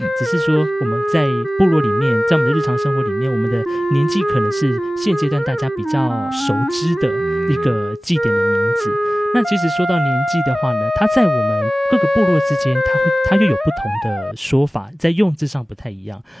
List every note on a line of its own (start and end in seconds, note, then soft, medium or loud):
0.00 0.28 C5 medium
0.26 0.58 A#4 medium
0.56 0.87 G4 medium
0.85 1.41 G#4 medium
1.44 1.74 G4 medium
1.73 2.03 G#4 medium
2.01 2.55 A#4 medium
2.53 3.10 G#4 medium
3.09 3.64 G4 medium
3.66 4.23 F4 medium
4.21 4.53 G#4 medium
4.51 4.80 G4 medium
4.78 5.14 F4 medium
5.12 5.26 G#4 medium
5.24 5.33 G4 medium
5.31 5.40 G#4 medium
5.39 5.48 A#4 medium
5.46 5.54 C5 medium
5.52 5.60 A#4 medium
5.58 5.65 G#4 medium
5.64 5.77 G4 medium
5.76 5.86 F4 medium
5.85 6.08 D#4 medium
6.09 6.42 C4 medium
6.41 6.70 C#4 medium
6.68 6.99 F4 medium
6.97 7.58 G4 medium
7.57 7.94 G#4 medium
8.15 8.82 A#4 medium
8.81 9.44 G#4 medium
9.45 10.56 F5 medium
10.55 11.63 D#5 medium
11.62 12.74 C#5 medium
12.75 13.50 C5 medium
13.48 13.62 C#5 medium
13.61 13.72 D#5 medium
13.71 13.80 F5 medium
13.78 13.88 G5 medium
13.87 13.97 G#5 medium
13.95 14.03 A#5 medium
14.02 14.11 G#5 medium
14.09 14.19 G5 medium
14.17 14.24 F5 medium
14.22 14.31 D#5 medium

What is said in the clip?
只是说我们在部落里面，在我们的日常生活里面，我们的年纪可能是现阶段大家比较熟知的一个祭典的名字。那其实说到年纪的话呢，它在我们各个部落之间，它会它又有不同的说法，在用字上不太一样。